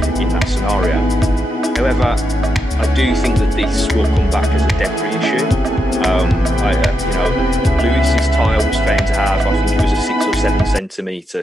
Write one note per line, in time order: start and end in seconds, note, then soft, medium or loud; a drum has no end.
0.00 0.93 B3 medium
0.00 1.19 B3 medium
0.00 0.94 D#4 medium
0.00 0.95 E4 medium
0.00 0.96 G#4 medium
0.00 10.79 F#5 medium
0.00 cabasa medium
0.00 low woodblock medium
0.15 1.44 G#1 medium
0.15 cabasa soft
0.30 cabasa soft
0.41 finger snap medium
0.41 kick loud
0.41 low woodblock medium
0.57 cabasa medium
0.69 cabasa medium
0.83 cabasa soft
0.83 low woodblock medium
0.93 1.18 B3 medium
0.93 1.18 D#4 medium
0.93 1.19 E4 medium
0.93 1.20 G#4 medium
1.10 cabasa medium
1.20 1.58 B3 medium
1.20 3.34 C#4 medium
1.20 1.59 D#4 medium
1.20 1.60 E4 medium
1.20 1.60 G#4 medium
1.20 kick loud
1.20 cabasa medium
1.20 low woodblock medium
1.37 cabasa soft
1.59 3.04 B3 medium
1.59 3.06 D#4 medium
1.63 3.07 E4 medium
1.63 3.08 G#4 medium
1.63 cabasa medium
1.63 low woodblock medium
1.76 2.65 G#1 medium
1.76 finger snap medium
1.76 cabasa medium
1.91 cabasa soft
2.02 kick loud
2.02 low woodblock medium
2.17 cabasa medium
2.30 cabasa soft
2.43 cabasa soft
2.43 low woodblock medium
2.56 finger snap medium
2.56 kick loud
2.71 3.05 C#2 loud
2.71 cabasa medium
2.83 cabasa medium
2.83 low woodblock medium
2.98 cabasa soft
3.07 3.85 F#1 medium
3.07 3.32 B3 medium
3.07 3.33 D#4 medium
3.07 3.33 E4 medium
3.07 3.34 G#4 medium
3.24 cabasa medium
3.24 low woodblock medium
3.34 5.48 E3 medium
3.34 3.72 A3 medium
3.34 5.48 A3 medium
3.34 3.73 C#4 medium
3.34 3.74 E4 medium
3.34 5.48 G#4 medium
3.34 kick loud
3.34 cabasa medium
3.38 3.75 G#4 medium
3.51 cabasa soft
3.63 low woodblock medium
3.73 5.19 A3 medium
3.73 5.20 C#4 medium
3.78 5.21 E4 medium
3.78 5.23 G#4 medium
3.78 cabasa medium
3.90 4.79 C#2 medium
3.90 finger snap medium
3.90 cabasa medium
4.04 cabasa soft
4.04 low woodblock medium
4.17 kick loud
4.32 cabasa medium
4.43 cabasa medium
4.43 low woodblock medium
4.58 cabasa soft
4.70 finger snap medium
4.70 kick loud
4.84 cabasa medium
4.84 low woodblock medium
4.97 cabasa medium
5.12 cabasa soft
5.22 5.47 A3 medium
5.22 5.47 C#4 medium
5.22 5.48 E4 medium
5.22 5.49 G#4 medium
5.22 low woodblock medium
5.39 cabasa medium
5.48 7.63 C3 medium
5.48 5.86 B3 medium
5.48 5.88 C4 medium
5.48 5.88 E4 medium
5.48 7.63 G4 medium
5.48 5.89 G4 medium
5.48 10.79 B4 medium
5.48 kick loud
5.48 cabasa medium
5.65 cabasa soft
5.65 low woodblock medium
5.77 kick medium
5.87 7.33 B3 medium
5.87 7.34 C4 medium
5.92 7.35 E4 medium
5.92 7.37 G4 medium
5.92 cabasa medium
6.04 6.86 A1 medium
6.04 finger snap medium
6.04 cabasa medium
6.04 low woodblock medium
6.19 cabasa soft
6.31 kick loud
6.45 cabasa medium
6.45 low woodblock medium
6.58 cabasa medium
6.73 cabasa soft
6.84 7.33 E1 medium
6.84 finger snap medium
6.84 kick loud
6.84 low woodblock medium
6.99 cabasa medium
7.12 cabasa medium
7.25 cabasa soft
7.25 low woodblock medium
7.36 7.59 E1 medium
7.36 7.61 B3 medium
7.36 7.61 C4 medium
7.36 7.62 E4 medium
7.40 7.63 G4 medium
7.53 cabasa medium
7.63 8.67 C#2 medium
7.63 8.00 B3 medium
7.63 8.02 C#4 medium
7.63 8.03 E4 medium
7.63 8.03 G#4 medium
7.63 8.68 E5 loud
7.63 kick loud
7.63 cabasa medium
7.79 cabasa soft
7.79 low woodblock medium
8.02 9.47 B3 medium
8.02 9.48 C#4 medium
8.06 9.50 E4 medium
8.06 9.51 G#4 medium
8.06 cabasa medium
8.18 finger snap medium
8.18 cabasa soft
8.18 low woodblock medium
8.33 cabasa soft
8.45 kick medium
8.59 cabasa medium
8.59 low woodblock medium
8.72 10.01 G#1 medium
8.72 9.49 E5 loud
8.72 cabasa medium
8.87 cabasa soft
8.98 finger snap medium
8.98 kick loud
8.98 low woodblock medium
9.14 cabasa medium
9.26 cabasa medium
9.40 cabasa soft
9.40 low woodblock medium
9.50 9.75 B3 medium
9.50 9.76 D#4 medium
9.50 9.76 E4 medium
9.50 9.77 G#4 medium
9.67 cabasa medium
9.77 10.15 B3 medium
9.77 10.16 D#4 medium
9.77 10.17 E4 medium
9.77 10.18 G#4 medium
9.77 10.05 G#5 medium
9.77 kick loud
9.77 cabasa soft
9.77 low woodblock medium
9.95 cabasa soft
10.07 10.32 B5 loud
10.16 10.79 B3 medium
10.16 10.79 D#4 medium
10.20 10.79 E4 medium
10.20 10.79 G#4 medium
10.20 cabasa medium
10.20 low woodblock medium
10.33 10.79 G#1 medium
10.33 10.58 G#5 medium
10.33 finger snap medium
10.33 cabasa medium
10.48 cabasa soft
10.59 10.79 G#5 medium
10.59 kick loud
10.59 low woodblock medium
10.75 cabasa medium